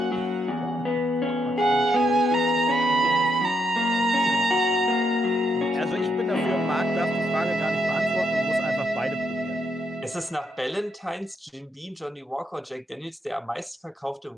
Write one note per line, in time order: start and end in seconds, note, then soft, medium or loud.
0.00 0.11 F#3 soft
0.00 0.49 A#3 soft
0.00 0.88 C#4 soft
0.00 0.48 F#4 soft
0.12 0.48 F#3 soft
0.48 2.31 E2 soft
0.85 1.93 B3 soft
1.22 2.69 C#4 soft
1.58 3.41 G#4 soft
1.58 1.98 F#5 soft
1.94 3.41 B3 soft
1.94 2.35 G#5 medium
2.31 3.03 E3 soft
2.31 2.72 A#5 medium
2.69 4.13 C#4 soft
2.69 3.46 B5 medium
3.05 3.41 E3 soft
3.41 5.24 F#2 soft
3.41 5.62 A#5 medium
3.76 4.87 A#3 soft
4.14 5.60 C#4 soft
4.51 6.34 F#4 soft
4.88 6.34 A#3 soft
5.24 5.96 F#3 soft
5.61 6.34 C#4 soft
5.98 6.34 F#3 soft
6.33 9.99 E2 soft
6.33 10.00 B2 soft
6.33 10.01 E3 soft
6.33 10.01 G#3 soft
6.33 10.02 C#4 soft
6.33 10.03 E4 soft
6.33 9.95 E5 soft